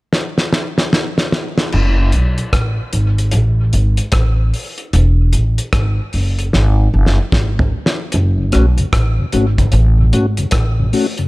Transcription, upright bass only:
1.74 F#1
2.14 B1
2.53 A1
2.93 G#1
3.33 A1
3.74 G#1
4.13 A1
4.93 E1
5.33 A1
5.73 G#1
6.14 F#1
6.54 G#1
6.94 F#1
7.33 G#1
8.14 F#1
8.54 B1
8.93 A1
9.33 G#1
9.73 A1
10.13 G#1
10.53 A1

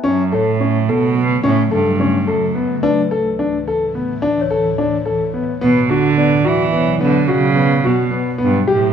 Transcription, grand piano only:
0.04 C#4
0.32 A4
0.60 C#4
0.89 A4
1.16 B3
1.44 C#4
1.71 A4
2.00 C#4
2.27 A4
2.55 B3
2.83 D4
3.11 A4
3.39 D4
3.68 A4
3.95 B3
4.22 D4
4.50 A4
4.78 D4
5.05 A4
5.34 B3
5.61 B3
5.90 F#4
6.17 B3
6.44 F#4
6.72 B3
7.01 B3
7.28 F#4
7.55 B3
7.84 F#4
8.11 B3
8.38 B3
8.67 G4

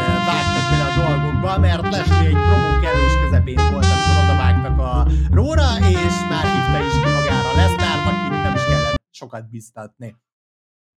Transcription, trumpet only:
Already playing: F4
1.83 G4
1.99 F4
2.11 G4
2.34 G#4
2.85 C5
3.57 G#4
3.82 G4
5.81 G4
5.95 F4
6.43 G4
6.80 A#4
7.04 D5
7.29 A#4
7.78 F4
8.30 G4
8.54 D5

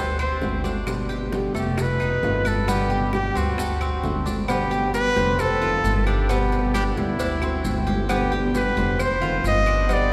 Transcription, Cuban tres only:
Already playing: A4
0.19 C4
0.64 D4
1.09 G4
1.55 A3
2.00 D#4
2.45 B4
2.68 B3
2.90 G4
3.35 C4
3.58 A4
3.81 C4
4.26 D4
4.48 B3
4.71 G4
5.16 C5
5.62 F4
6.07 D4
6.29 B3
6.75 D4
7.20 D4
7.42 C4
7.87 G4
8.09 B3
8.32 G4
8.77 C5
9.22 F4
9.66 D4
9.89 B3

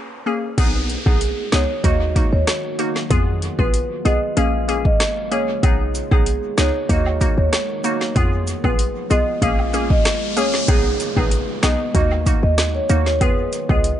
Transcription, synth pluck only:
0.26 A#3 C#4 G#4
0.58 B3 D#4 G#4
1.06 B3 D#4 G#4
1.52 B3 D#4 G#4
1.84 A#3 D#4 F#4
2.16 A#3 D#4 F#4
2.79 A#3 D#4 F#4
3.10 B3 F4 G#4
3.59 B3 F4 G#4
4.05 B3 F4 G#4
4.37 A#3 C#4 G#4
4.68 A#3 C#4 G#4
5.31 A#3 C#4 G#4
5.63 B3 D#4 G#4
6.11 B3 D#4 G#4
6.58 B3 D#4 G#4
6.89 A#3 D#4 F#4
7.21 A#3 D#4 F#4
7.84 A#3 D#4 F#4
8.16 B3 F4 G#4
8.64 B3 F4 G#4
9.10 B3 F4 G#4
9.42 A#3 C#4 G#4
9.73 A#3 C#4 G#4
10.36 A#3 C#4 G#4
10.68 B3 D#4 G#4
11.17 B3 D#4 G#4
11.63 B3 D#4 G#4
11.95 A#3 D#4 F#4
12.26 A#3 D#4 F#4
12.89 A#3 D#4 F#4
13.21 B3 F4 G#4
13.69 B3 F4 G#4

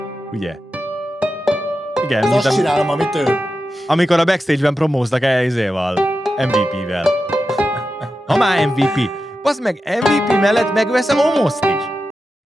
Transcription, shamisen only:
Already playing: G4
1.22 D#5
1.47 D5
1.96 C5
2.23 G#4
2.50 G4
2.76 G4
3.01 G#4
3.27 G4
5.97 G4
6.26 G#4
6.54 C5
7.06 D5
7.33 C5
7.49 C5
7.58 G#4
8.35 G4
8.58 G#4
8.81 G4
10.06 G#4
10.30 G4
10.57 D#4
11.12 D4
11.36 D#4
11.63 G4

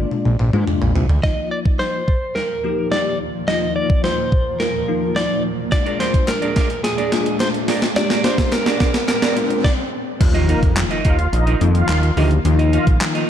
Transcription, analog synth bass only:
0.26 A#1
0.40 A#1
0.54 G#2
0.82 A#1
0.95 C2
1.10 D2
10.21 D#2
10.63 F2
11.05 D#2
11.33 A#1
11.61 F2
11.89 D#2
12.17 D2
12.45 D#2
12.87 A#1

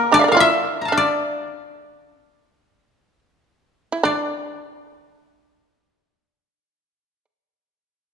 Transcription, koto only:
Already playing: A#4
0.14 D5
0.32 F5
0.40 E5
0.81 A5 A#5
0.88 F5
0.93 E5
0.97 D5
4.05 D5

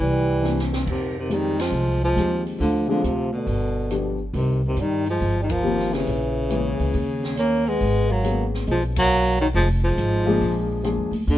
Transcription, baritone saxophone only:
0.00 E3
0.90 C3
1.19 C3
1.33 D#3
1.61 F3
2.04 F3
2.60 D3
2.90 D3
3.03 C3
3.33 B2
4.35 C3
4.68 C3
4.81 D#3
5.10 F3
5.43 D#3
5.51 F3
5.94 C#3
7.39 A#3
7.68 G#3
8.12 F#3
8.71 F3
8.98 F#3
9.41 D#3
9.56 F3
9.84 F3
11.30 D3

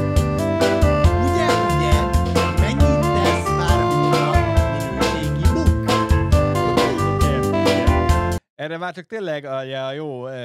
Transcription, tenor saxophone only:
Already playing: D4
0.39 E4
0.83 D4
1.05 F4
2.81 D4
3.02 F4
3.25 F4
3.46 G4
3.64 G4
3.68 F4
4.33 E4
6.32 D4
6.54 F4
6.77 F4
6.98 G4
7.19 G4
7.53 E4
7.86 F4

